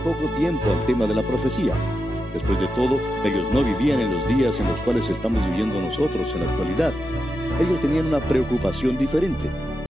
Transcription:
0.00 2.44 A1 medium
0.00 0.13 A2 medium
0.00 2.43 E3 medium
0.00 0.13 C#4 medium
0.00 2.43 C#4 medium
0.00 2.41 F#4 medium
0.00 0.95 A4 medium
0.00 0.96 A4 medium
0.00 2.41 A4 medium
0.00 2.41 C#5 medium
0.00 0.96 A5 medium
0.28 0.49 A3 medium
0.63 0.72 A1 medium
0.63 0.85 A2 medium
0.63 0.98 F#3 medium
0.63 0.86 A3 medium
0.63 0.98 E4 medium
0.63 taiko medium
0.99 1.08 A1 soft
0.99 1.08 F#3 soft
0.99 1.22 A3 medium
0.99 1.09 E4 soft
0.99 1.22 E4 medium
0.99 1.70 A4 medium
0.99 1.71 A4 medium
0.99 1.71 A5 medium
1.35 1.43 A1 soft
1.35 1.58 A2 medium
1.35 1.45 F#3 soft
1.35 1.58 C#4 medium
1.35 1.45 C#4 soft
1.72 1.80 A1 medium
1.72 1.94 A2 medium
1.72 2.06 F#3 medium
1.72 1.95 A3 medium
1.72 2.44 E4 medium
1.72 2.06 E4 medium
1.72 2.45 E5 medium
1.72 taiko medium
2.08 2.16 A1 soft
2.08 2.30 A2 medium
2.08 2.18 F#3 medium
2.08 2.19 E4 medium
2.08 2.30 F#4 medium
2.43 2.51 A1 medium
2.43 5.36 A1 medium
2.43 2.66 A2 medium
2.43 5.29 E3 medium
2.43 2.79 F#3 medium
2.43 2.66 A3 medium
2.43 5.29 C#4 medium
2.43 2.79 E4 medium
2.43 8.19 F#4 medium
2.43 3.85 A4 medium
2.43 3.86 A4 medium
2.43 5.30 A4 medium
2.43 5.29 C#5 medium
2.43 3.87 A5 medium
2.43 taiko medium
2.79 2.87 A1 soft
2.79 3.02 A2 soft
2.79 2.90 F#3 soft
2.79 3.03 C#4 medium
2.79 2.90 E4 soft
3.17 3.38 A3 medium
3.52 3.60 A1 medium
3.52 3.74 A2 medium
3.52 3.87 F#3 medium
3.52 3.75 A3 medium
3.52 3.87 E4 medium
3.52 taiko medium
3.88 3.96 A1 soft
3.88 3.99 F#3 soft
3.88 4.10 A3 soft
3.88 4.10 E4 medium
3.88 3.98 E4 soft
3.88 4.60 A4 medium
3.88 4.60 A5 medium
4.24 4.32 A1 medium
4.24 4.47 A2 medium
4.24 4.34 F#3 soft
4.24 4.47 C#4 medium
4.24 4.34 C#4 medium
4.59 4.69 A1 medium
4.59 4.82 A2 medium
4.59 4.95 F#3 medium
4.59 4.83 A3 medium
4.59 5.31 E4 medium
4.59 5.34 E4 medium
4.59 4.95 E4 medium
4.59 5.34 E5 medium
4.59 taiko medium
4.97 5.05 A1 medium
4.97 5.19 A2 medium
4.97 5.06 F#3 medium
4.97 5.06 E4 medium
4.97 5.19 F#4 medium
5.33 5.41 B1 medium
5.33 8.25 B1 medium
5.33 5.55 B2 medium
5.33 9.86 D3 medium
5.33 5.67 F#3 medium
5.33 5.55 B3 medium
5.33 9.86 D4 medium
5.33 5.68 D4 medium
5.33 6.78 F#4 medium
5.33 6.75 F#4 medium
5.33 8.23 B4 medium
5.33 9.86 D5 medium
5.33 6.75 F#5 medium
5.33 taiko medium
5.69 5.77 B1 soft
5.69 5.91 B2 medium
5.69 5.80 F#3 soft
5.69 5.91 D4 medium
5.69 5.80 D4 soft
6.05 6.27 B3 medium
6.41 6.49 B1 medium
6.41 6.63 B2 medium
6.41 6.76 F#3 medium
6.41 6.63 B3 medium
6.41 6.76 D4 medium
6.41 taiko medium
6.77 6.85 B1 soft
6.77 6.87 F#3 soft
6.77 7.00 B3 medium
6.77 6.87 D4 soft
6.77 8.05 E4 medium
6.77 8.21 E4 medium
6.77 7.00 F#4 medium
6.77 8.20 E5 medium
7.13 7.21 B1 soft
7.13 7.36 B2 soft
7.13 7.24 F#3 soft
7.13 7.23 B3 soft
7.13 7.36 D4 medium
7.49 7.57 B1 medium
7.49 7.72 B2 medium
7.49 7.84 F#3 medium
7.49 7.72 B3 medium
7.49 7.84 D4 medium
7.49 taiko medium
7.86 7.94 B1 soft
7.86 8.08 B2 medium
7.86 7.95 F#3 soft
7.86 7.95 D4 soft
7.86 8.08 B4 medium
8.21 9.86 D1 medium
8.21 8.29 D2 medium
8.21 8.45 D2 medium
8.21 8.44 D3 medium
8.21 8.56 F#3 medium
8.21 8.56 D4 medium
8.21 8.93 E4 medium
8.21 9.86 F#4 medium
8.21 9.86 A4 medium
8.21 8.93 E5 medium
8.58 8.66 D2 soft
8.58 8.81 D2 soft
8.58 8.81 F#3 soft
8.58 8.67 F#3 soft
8.58 8.67 D4 soft
8.95 9.29 D3 soft
8.95 9.17 D3 medium
8.95 9.86 D4 medium
8.95 9.86 D4 soft
8.95 9.86 D5 soft
9.31 9.39 D2 medium
9.31 9.53 D2 medium
9.31 9.53 D3 medium
9.31 9.66 E3 soft
9.66 9.74 D2 soft
9.66 9.86 D3 soft
9.66 9.86 F#3 soft
9.66 9.86 A3 medium

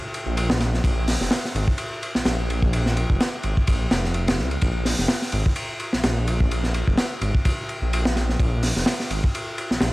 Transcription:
0.14 ride medium
0.26 0.80 A#1 loud
0.37 ride medium
0.50 snare loud
0.60 snare medium
0.60 ride medium
0.74 snare soft
0.84 1.16 A#1 loud
0.84 kick loud
0.84 ride medium
1.08 snare medium
1.08 open hi-hat medium
1.21 1.29 F1 loud
1.21 snare soft
1.31 snare loud
1.31 ride medium
1.45 snare soft
1.55 1.65 G#1 medium
1.55 ride medium
1.68 kick medium
1.78 ride medium
2.03 ride medium
2.15 2.24 A#1 soft
2.15 snare medium
2.25 3.05 A#1 medium
2.25 snare loud
2.25 ride medium
2.50 ride medium
2.62 kick medium
2.73 ride medium
2.86 snare soft
2.97 ride medium
3.10 3.18 F1 loud
3.10 kick medium
3.20 snare loud
3.20 ride medium
3.43 3.54 G#1 loud
3.43 ride medium
3.57 kick medium
3.67 3.87 A#1 medium
3.67 kick loud
3.67 ride medium
3.91 4.39 F1 medium
3.91 snare loud
3.91 ride medium
4.04 snare soft
4.14 ride medium
4.28 snare loud
4.28 ride medium
4.38 4.57 C#2 medium
4.38 snare soft
4.51 ride medium
4.61 4.94 A#1 loud
4.61 kick loud
4.61 ride medium
4.85 snare soft
4.85 open hi-hat medium
4.99 5.07 F1 loud
4.99 snare soft
5.08 snare loud
5.08 ride medium
5.22 snare soft
5.32 5.43 G#1 loud
5.32 ride medium
5.46 kick loud
5.56 ride medium
5.80 ride medium
5.93 6.02 A#1 soft
5.93 snare medium
6.04 6.83 A#1 medium
6.04 snare loud
6.04 ride medium
6.27 ride medium
6.40 kick loud
6.51 ride medium
6.63 snare soft
6.74 ride medium
6.88 6.96 F1 loud
6.88 kick medium
6.98 snare loud
6.98 ride medium
7.21 7.32 G#1 loud
7.21 ride medium
7.35 kick medium
7.45 kick loud
7.45 ride loud
7.69 ride medium
7.82 8.36 A#1 medium
7.93 ride medium
8.05 snare loud
8.16 snare medium
8.16 ride medium
8.29 snare soft
8.40 8.72 A#1 loud
8.40 kick loud
8.40 ride medium
8.63 snare soft
8.63 open hi-hat medium
8.76 8.85 F1 loud
8.76 snare soft
8.86 snare loud
8.86 ride medium
9.00 snare soft
9.10 9.21 G#1 loud
9.10 ride medium
9.24 kick medium
9.35 ride medium
9.58 ride medium
9.71 9.79 A#1 soft
9.71 snare medium
9.81 9.93 A#1 medium
9.81 snare loud
9.81 ride medium

